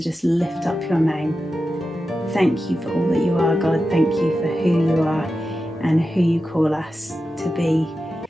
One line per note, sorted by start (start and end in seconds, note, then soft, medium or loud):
0.40 2.05 D3 soft
0.40 0.67 F4 medium
0.55 0.82 F3 soft
0.68 1.08 D4 soft
0.68 0.95 G4 soft
0.83 1.23 F3 soft
0.95 1.49 A4 medium
1.09 1.37 D4 soft
1.24 1.66 F3 soft
1.38 1.80 D4 soft
1.52 1.79 A#4 medium
1.67 1.93 F3 soft
1.81 2.09 D4 soft
1.81 2.07 C5 medium
1.94 2.08 F3 soft
2.08 3.62 A#2 soft
2.08 2.85 D5 medium
2.21 2.48 G3 soft
2.35 2.87 D4 soft
2.49 3.00 G3 soft
2.76 3.27 A#3 soft
2.88 3.39 D4 soft
2.88 3.13 A#4 medium
3.01 3.52 G3 soft
3.15 3.38 A4 medium
3.28 3.66 A#3 soft
3.39 3.66 D4 soft
3.39 3.64 G4 medium
3.53 3.66 G3 soft
3.64 5.25 A#2 soft
3.64 3.90 G#4 medium
3.79 4.04 G#3 soft
3.91 4.45 D4 soft
3.91 4.16 A#4 medium
4.05 4.58 G#3 soft
4.17 4.70 C5 medium
4.33 4.85 A#3 soft
4.46 4.99 D4 soft
4.59 5.12 G#3 soft
4.73 4.79 D5 medium
4.80 4.88 E5 medium
4.86 5.24 A#3 soft
4.86 4.96 D5 medium
4.96 5.27 D4 soft
4.96 5.02 E5 medium
5.02 5.27 D5 medium
5.13 5.25 G#3 soft
5.24 7.04 A2 soft
5.24 7.05 A3 soft
5.24 7.06 E4 soft
5.24 6.77 C#5 medium
7.10 8.26 D3 soft
7.10 7.38 F4 soft
7.25 7.54 A3 soft
7.39 7.95 F4 soft
7.39 7.66 G4 medium
7.55 7.81 A3 soft
7.67 8.21 A4 medium
7.82 8.26 D4 soft
7.97 8.26 F4 soft
8.11 8.26 A3 soft